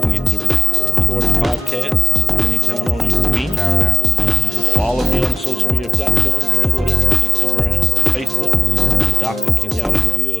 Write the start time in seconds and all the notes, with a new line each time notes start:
Already playing: C3 G#3 F4 D#5
0.03 F1, kick
0.16 closed hi-hat
0.26 kick, open hi-hat
0.40 snare, closed hi-hat
0.50 kick, snare
0.64 closed hi-hat
0.74 open hi-hat
0.87 closed hi-hat
0.97 F1, kick
1.11 closed hi-hat
1.21 open hi-hat
1.34 F1, closed hi-hat
1.45 F1, kick, snare
1.58 closed hi-hat
1.68 open hi-hat
1.82 closed hi-hat
1.92 kick
2.05 closed hi-hat
2.15 kick, open hi-hat
2.29 F1, closed hi-hat
2.39 kick, snare
2.53 closed hi-hat
2.63 open hi-hat
2.76 closed hi-hat
2.86 kick
3.00 F1, closed hi-hat
3.10 open hi-hat
3.24 closed hi-hat
3.34 G#1, kick, snare
3.47 closed hi-hat
3.57 F2, open hi-hat
3.71 closed hi-hat
3.81 kick, reverse cymbal
3.94 closed hi-hat
4.04 kick, open hi-hat
4.18 F1, snare, closed hi-hat
4.28 kick, snare
4.42 closed hi-hat
4.52 open hi-hat
4.65 closed hi-hat
4.75 F1 C5, kick, crash
4.89 closed hi-hat
4.99 open hi-hat
5.12 F1, closed hi-hat
5.22 F1, kick, snare
5.36 closed hi-hat
5.46 open hi-hat
5.60 closed hi-hat
5.70 kick
5.83 closed hi-hat
5.93 kick, open hi-hat
6.07 F1, closed hi-hat
6.17 kick, snare
6.31 closed hi-hat
6.41 open hi-hat
6.54 closed hi-hat
6.64 kick
6.78 F1, closed hi-hat
6.88 open hi-hat
7.01 closed hi-hat
7.11 kick, snare
7.25 closed hi-hat
7.35 open hi-hat
7.49 closed hi-hat
7.59 F1, kick
7.72 closed hi-hat
7.82 kick, open hi-hat
7.96 snare, closed hi-hat
8.06 kick, snare
8.20 closed hi-hat
8.30 open hi-hat
8.43 closed hi-hat
8.53 F1, kick
8.67 closed hi-hat
8.77 open hi-hat
8.90 F1, closed hi-hat
9.00 F1, kick, snare
9.14 closed hi-hat
9.24 open hi-hat
9.38 closed hi-hat
9.48 kick
9.61 closed hi-hat
9.71 kick, open hi-hat
9.85 F1, closed hi-hat
9.95 kick, snare
10.09 closed hi-hat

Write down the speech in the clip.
can get the recorded podcast at any time on your convenience. You can follow me on the social media platforms of Twitter, Instagram, Facebook at Dr. Kenyatta Cavil.